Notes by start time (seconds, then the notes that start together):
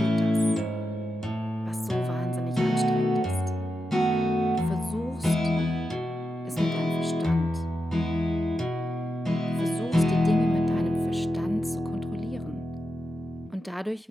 Already playing: A2 E3 A3 C#4 E4
0.56 G#2
1.23 A2
1.90 B2
2.56 D#3 A3 B3 F#4
3.24 F#2
3.91 D#3 A3 B3 F#4
4.57 E2
5.23 E3 G#3 B3 E4
5.57 B3 E4
5.90 B2
6.56 E3 G#3 B3 E4
7.24 E2
7.91 E3 G#3 B3 E4
8.59 B2
9.25 E3 G#3 B3 E4
9.59 B3 E4
9.92 E2 B2 E3 G#3 B3 E4